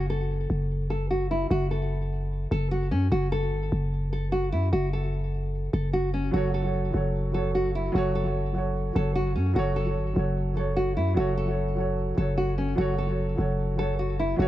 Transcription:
Already playing: 808-style bass F#1
0.10 nylon-string guitar A4
0.50 808-style bass F#1
0.90 nylon-string guitar A4
1.10 nylon-string guitar F#4
1.31 nylon-string guitar E4
1.51 808-style bass F#1, nylon-string guitar F#4
1.71 nylon-string guitar A4
2.51 808-style bass F#1, nylon-string guitar A4
2.71 nylon-string guitar F#4
2.91 808-style bass F#2, nylon-string guitar C#4
3.12 808-style bass F#1, nylon-string guitar F#4
3.32 nylon-string guitar A4
3.52 808-style bass G1
3.72 808-style bass F#1
4.13 nylon-string guitar A4
4.32 nylon-string guitar F#4
4.52 808-style bass F#2, nylon-string guitar E4
4.73 808-style bass F#1, nylon-string guitar F#4
4.93 nylon-string guitar A4
5.73 808-style bass F#1, nylon-string guitar A4
5.93 nylon-string guitar F#4
6.14 nylon-string guitar C#4
6.31 808-style bass F#1, grand piano F#3 F#4 A4, nylon-string guitar F#4
6.37 grand piano C#5
6.54 nylon-string guitar A4
6.62 grand piano F#3 F#4 A4
6.67 grand piano C#5
6.91 808-style bass F#1, grand piano F#3 F#4 A4
6.97 grand piano C#5
7.32 grand piano F#3 F#4 A4, nylon-string guitar A4
7.37 grand piano C#5
7.55 nylon-string guitar F#4
7.75 nylon-string guitar E4
7.92 808-style bass F#1, grand piano F#3 F#4 A4, nylon-string guitar F#4
7.98 grand piano C#5
8.15 nylon-string guitar A4
8.23 grand piano F#3 F#4 A4
8.28 grand piano C#5
8.53 grand piano F#3 F#4 A4
8.58 grand piano C#5
8.93 808-style bass F#1, grand piano F#3 F#4 A4, nylon-string guitar A4
8.98 grand piano C#5
9.15 nylon-string guitar F#4
9.36 808-style bass F#2, nylon-string guitar C#4
9.53 808-style bass F#1, grand piano F#3 F#4 A4, nylon-string guitar F#4
9.59 grand piano C#5
9.76 nylon-string guitar A4
9.84 grand piano F#3 F#4 A4
9.90 grand piano C#5
9.96 808-style bass G1
10.14 808-style bass F#1, grand piano F#3 F#4 A4
10.19 grand piano C#5
10.54 grand piano F#3 F#4 A4, nylon-string guitar A4
10.59 grand piano C#5
10.77 nylon-string guitar F#4
10.97 808-style bass F#2, nylon-string guitar E4
11.14 808-style bass F#1, grand piano F#3 F#4 A4, nylon-string guitar F#4
11.20 grand piano C#5
11.37 nylon-string guitar A4
11.45 grand piano F#3 F#4 A4
11.51 grand piano C#5
11.75 grand piano F#3 F#4 A4
11.80 grand piano C#5
12.15 808-style bass F#1, grand piano F#3 F#4 A4, nylon-string guitar A4
12.21 grand piano C#5
12.38 nylon-string guitar F#4
12.58 nylon-string guitar C#4
12.75 808-style bass F#1, grand piano F#3 F#4 A4, nylon-string guitar F#4
12.81 grand piano C#5
12.98 nylon-string guitar A4
13.06 grand piano F#3 F#4 A4
13.12 grand piano C#5
13.36 808-style bass F#1, grand piano F#3 F#4 A4
13.41 grand piano C#5
13.76 grand piano F#3 F#4 A4, nylon-string guitar A4
13.81 grand piano C#5
13.99 nylon-string guitar F#4
14.19 nylon-string guitar E4
14.36 808-style bass F#1, grand piano F#3 F#4 A4, nylon-string guitar F#4
14.42 grand piano C#5

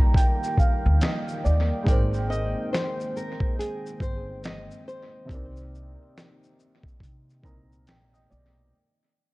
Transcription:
Already playing: felt piano D#3 D#4 F4 G4 D5 A#5, analog synth pad D#3 G3 A#3 D#4 G5
0.14 felt piano G5, kick, closed hi-hat, shaker
0.44 shaker
0.57 felt piano F5, kick, shaker
0.86 upright bass D2
1.01 felt piano D#5, snare, closed hi-hat, shaker
1.28 shaker
1.44 upright bass D#2, felt piano D5, shaker
1.83 felt piano G#3 D#4, kick
1.87 upright bass G#1, analog synth pad G#3 C4, felt piano A#4 G5, nylon-string guitar D5, closed hi-hat, shaker
1.91 felt piano C5
2.14 shaker
2.30 nylon-string guitar D#5, shaker
2.73 nylon-string guitar C5, snare, closed hi-hat, shaker
3.00 shaker
3.17 nylon-string guitar A#4, shaker
3.40 kick
3.59 nylon-string guitar G#4, closed hi-hat, shaker
3.87 shaker
4.00 upright bass G1, nylon-string guitar C5, kick, shaker
4.44 nylon-string guitar D#5, snare, closed hi-hat, shaker
4.71 shaker
4.88 nylon-string guitar C5, shaker
5.25 felt piano C3 C4, kick
5.30 upright bass C2, felt piano D4 A#4 D5, analog synth pad D#4, closed hi-hat, shaker
5.36 felt piano D#4
5.56 shaker
5.75 shaker
6.18 snare, closed hi-hat, shaker
6.43 shaker
6.60 shaker
6.83 kick
6.88 shaker
7.00 upright bass C3, kick, closed hi-hat, shaker
7.29 shaker
7.42 upright bass C2, felt piano A#2 C4 D#4 A#4 A#5, kick, shaker
7.46 felt piano D#5
7.72 shaker
7.87 upright bass A#1, felt piano G5, snare, closed hi-hat, shaker
8.13 felt piano D#5, shaker
8.30 upright bass B1, felt piano D5, shaker

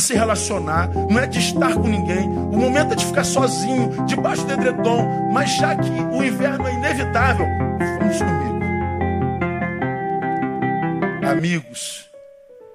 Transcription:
0.15 synth pluck F2, analog synth pad C3 F3 G#3 F4, clean electric guitar G#4
0.55 synth pluck F2, clean electric guitar G#4
0.76 synth pluck F2
0.96 synth pluck F2, clean electric guitar G4
1.16 synth pluck C3
1.36 synth pluck F3, clean electric guitar F4
1.56 synth pluck F3, clean electric guitar E4
1.76 synth pluck F2, clean electric guitar G#4
2.16 synth pluck F2, clean electric guitar G#4
2.37 synth pluck F2
2.57 synth pluck F2, clean electric guitar G4
2.77 synth pluck C3
2.97 synth pluck F3, clean electric guitar F4
3.17 synth pluck F3, clean electric guitar F4
3.37 synth pluck C3, analog synth pad E3 G3 E4, clean electric guitar G4
3.78 synth pluck C3, clean electric guitar G4
3.98 synth pluck C3
4.18 synth pluck C3, clean electric guitar G4
4.38 synth pluck E3
4.58 synth pluck G3, clean electric guitar F4
4.78 synth pluck G3, clean electric guitar E4
4.98 synth pluck C3, clean electric guitar G4
5.39 synth pluck C3, clean electric guitar G4
5.59 synth pluck C3
5.79 synth pluck C3, clean electric guitar E4
5.99 synth pluck E3
6.19 synth pluck G3, clean electric guitar C4
6.39 synth pluck G3, clean electric guitar C4
6.59 synth pluck F2, analog synth pad F3 G#3 F4, clean electric guitar G#4
7.00 synth pluck F2, clean electric guitar G#4
7.20 synth pluck F2
7.40 synth pluck F2, clean electric guitar G4
7.60 synth pluck C3
7.80 synth pluck F3, clean electric guitar F4
8.00 synth pluck F3, clean electric guitar E4
8.21 synth pluck F2, clean electric guitar G#4
8.61 synth pluck F2, clean electric guitar G#4
8.81 synth pluck F2
9.01 synth pluck F2, clean electric guitar G4
9.22 synth pluck C3
9.41 synth pluck F3, clean electric guitar F4
9.61 synth pluck F3, clean electric guitar F4
9.82 analog synth pad C3 E3 G3 E4, synth pluck C3, clean electric guitar G4
10.22 synth pluck C3, clean electric guitar G4
10.42 synth pluck C3
10.62 synth pluck C3, clean electric guitar G4
10.82 synth pluck E3
11.02 synth pluck G3, clean electric guitar F4
11.22 synth pluck G3, clean electric guitar E4

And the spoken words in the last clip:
se relacionar, não é de estar com ninguém. O momento é de ficar sozinho, debaixo do edredom. Mas já que o inverno é inevitável, vamos comigo. Amigos,